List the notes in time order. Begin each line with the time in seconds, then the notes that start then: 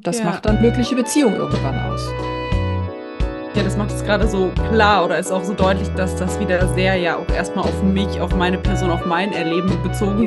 0.48 B1 B3 C#4 D#4 F#4 A4 C#5 F#5, kick, closed hi-hat
0.83 D#4 F#4 A4 C#5 D5
1.03 A5
1.17 D#4 F#4 A4 C#5, closed hi-hat
1.21 F#5
1.38 D5
1.50 B1 D#4 F#4 A4 C#5, snare, closed hi-hat
1.56 B4
1.72 F#5
1.84 D#4 F#4 A4 C#5
1.90 D5
2.08 B4
2.19 D#4 F#4 A4 C#5, snare, closed hi-hat
2.23 B4
2.52 F#2 D#4 F#4 A4 C#5, kick, closed hi-hat
2.88 D#4 F#4 A4 C#5
3.20 D#4 F#4 A4 C#5, kick, closed hi-hat
3.54 B1 D#4 F#4 A4 C#5, snare, closed hi-hat
3.90 D#4 F#4 A4 C#5
4.22 D#4 F#4 A4 C#5, kick, closed hi-hat
4.56 E2 G#3 D4 E4 F#4 G#4 B4, kick, closed hi-hat
4.93 D4 F#4 G#4 B4
5.25 D4 F#4 G#4 B4, closed hi-hat
5.59 E2 D4 F#4 G#4 B4, snare, closed hi-hat
5.94 D4 F#4 G#4 B4
6.27 D4 F#4 G#4 B4, snare, closed hi-hat
6.61 B1 D4 F#4 G#4 B4, kick, closed hi-hat
6.94 D4 F#4 G#4 B4
7.29 D4 F#4 G#4 B4, kick, snare, closed hi-hat
7.63 E2 D4 F#4 G#4 B4, snare, closed hi-hat
7.97 D4 F#4 G#4 B4
8.31 D4 F#4 G#4 B4, kick, closed hi-hat
8.65 B1 B3 C#4 D#4 F#4 A4 C#5 F#5, kick, closed hi-hat
9.00 D#4 F#4 A4 C#5 D5
9.17 A5
9.33 D#4 F#4 A4 B4 F#5, closed hi-hat
9.52 D5
9.67 B1 D#4 F#4 A4 B4 C#5, snare, closed hi-hat
9.88 F#5
10.01 D#4 F#4 A4 C#5
10.07 D5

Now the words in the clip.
Das macht Ja. dann glückliche Beziehung irgendwann aus. Ja, das macht es gerade so klar oder ist auch so deutlich, dass das wieder sehr ja auch erstmal auf mich, auf meine Person, auf mein Erleben bezogen Ja.